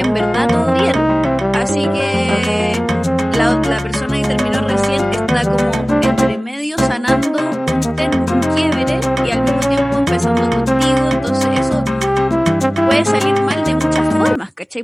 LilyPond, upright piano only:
\new Staff \with { instrumentName = "Upright piano" } { \time 4/4 \key c \phrygian \tempo 4 = 200 <bes bes' c''>8 <f f' f''>4 <bes bes' c''>4 <bes bes' c''>4 <g g' c''>8 | <e e' e''>4 <g g' c''>4 <e e' e''>8 <g g' c''>8 <g g' c''>8 <aes aes' c''>8~ | <aes aes' c''>8 <f f' f''>4 <aes aes' c''>4 <aes aes' c''>4 <aes aes' des''>8 | <f f' f''>4 <aes aes' des''>4 <f f' f''>8 <aes aes' des''>8 <aes aes' des''>8 <b b' d''>8~ |
<b b' d''>8 <f f' f''>4 <b b' d''>4 <b b' d''>4 <g g' c''>8 | <e' g' c''>8 <e' g' c''>8 r4. <e' g' c''>8 r8 <e' g' c''>8 | r8 <c c' c''>4 <ees ees' g'>4 <ees ees' g'>4 <c c' c''>8 | <c c' c''>4 <ees ees' f'>4 <c c' c''>8 <ees ees' f'>4 <des des' des''>8~ |
<des des' des''>8 <des des' des''>4 <f f' aes'>4 <f f' aes'>4 <c c' c''>8 | <c c' c''>4 <e e' g'>4 <c c' c''>8 <e e' g'>4 <c c' c''>8~ | <c c' c''>8 <c c' c''>4 <e e' g'>4 <e e' g'>4 <c c' c''>8 | <c c' c''>4 <ees ees' g'>4 <c c' c''>8 <ees ees' g'>4 <b, b b'>8 | }